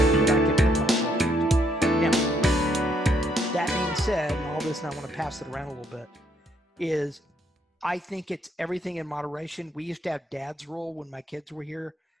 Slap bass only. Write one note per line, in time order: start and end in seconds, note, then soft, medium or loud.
0.13 0.24 C#2 medium
0.27 0.51 D2 loud
0.59 0.82 D2 loud
1.20 1.43 E2 medium
1.82 2.13 E2 medium
2.13 2.36 D2 medium
2.44 2.90 D2 loud
3.06 3.29 D2 loud
3.68 3.91 D2 loud
4.29 4.53 F#2 medium
4.61 4.73 D3 medium
4.92 5.04 D2 loud
5.09 5.19 D2 medium
5.22 5.46 E2 loud
5.54 5.77 E2 loud
6.15 6.38 D2 medium
6.77 7.00 E2 medium
7.08 7.38 E2 medium
7.38 7.62 D2 loud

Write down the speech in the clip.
that I can put myself into. Now, that being said, and all this, and I want to pass it around a little bit, is I think it's everything in moderation. We used to have dad's rule when my kids were here,